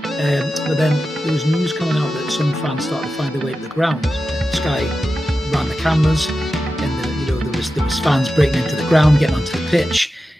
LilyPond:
<<
  \new Staff \with { instrumentName = "Lead electric guitar" } { \time 4/4 \key a \major \tempo 4 = 120 cis''4. b'8 a'4. fis'8~ | fis'4 r8 e'4 r4. | cis''4. b'8 a'4. fis'8~ | fis'4 r8 e'4 r4. |
cis''4. b'4 a'8 b'8 a'8 | }
  \new Staff \with { instrumentName = "Clean electric guitar" } { \time 4/4 \key a \major a16 r8 cis'16 r16 b16 r16 b16 r16 cis'16 cis'16 r16 b16 r8 a16 | r8 a16 cis'16 r16 b16 a16 r16 b16 r8 a16 b16 r8 a16 | d'16 r8 cis'16 r16 b16 r16 b16 r16 cis'16 cis'16 r16 b16 r8 a16 | r8 a16 cis'16 r16 b16 a16 r16 b16 r8 a16 b16 r8 a16 |
a16 r8 cis'16 r16 b16 r16 b16 r16 cis'16 cis'16 r16 b16 r8 a16 | }
  \new Staff \with { instrumentName = "Grand piano" } { \time 4/4 \key a \major <e b cis' a'>4 <e b cis' a'>8 <e b cis' a'>2 r8 | <e b cis' a'>4 <e b cis' a'>8 <e b cis' a'>2 r8 | <fis a d' a'>4 <fis a d' a'>8 <fis a d' a'>2 r8 | <fis a d' a'>4 <fis a d' a'>8 <fis a d' a'>2 <e a b a'>8~ |
<e a b a'>4 <e a b a'>8 <e a b a'>2 r8 | }
  \new Staff \with { instrumentName = "Analog synth bass" } { \clef bass \time 4/4 \key a \major r1 | r1 | d,8 d,8 d,8 d,8 d,8 cis,8 d,8 d,8 | d,8 d,8 d,8 d,8 d,8 cis,8 d,8 e,8~ |
e,8 e,8 e,8 e,8 e,8 fis,8 e,8 e,8 | }
  \new DrumStaff \with { instrumentName = "Drums" } \drummode { \time 4/4 r4 r4 r4 r4 | r4 r4 r4 r4 | <hh bd>8 hh16 bd16 <hh sn>8 hh8 <hh bd>8 <hh bd>8 <hh sn>8 hh8 | <hh bd>8 hh8 <hh sn>8 hh8 hh8 <hh bd>8 <hh sn>8 <hh bd>8 |
hh8 hh16 bd16 <hh sn>8 hh8 <hh bd>8 <hh bd>8 <hh sn>8 hh8 | }
>>